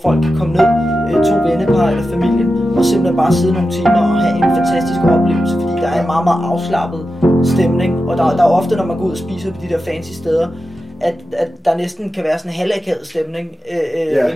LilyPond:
<<
  \new Staff \with { instrumentName = "Felt piano" } { \time 3/4 \key ees \mixolydian \tempo 4 = 88 r4 f''4 ees''4 | bes'2~ bes'8 r8 | r4 f''4 g''4 | f''2 r4 |
<f, c a c' f' a'>2.~ | <f, c a c' f' a'>2. | }
  \new Staff \with { instrumentName = "Felt piano" } { \time 3/4 \key ees \mixolydian ees,4 bes4 <ees' g'>4 | des,4 bes4 <c' f'>4 | f,4 aes4 <c' f'>4 | <f, aes c' f'>2. |
r2. | r2. | }
>>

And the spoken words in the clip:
folk kan komme ned, øh, to vennepar eller familien, og simpelthen bare sidde nogle timer og have en fantastisk oplevelse, fordi der er en meget, meget afslappet stemning. Og der, Mm. der er ofte, når man går ud og spiser på de der fancy steder, at, at der næsten kan være sådan en halvakavet stemning, øh, øh, Ja.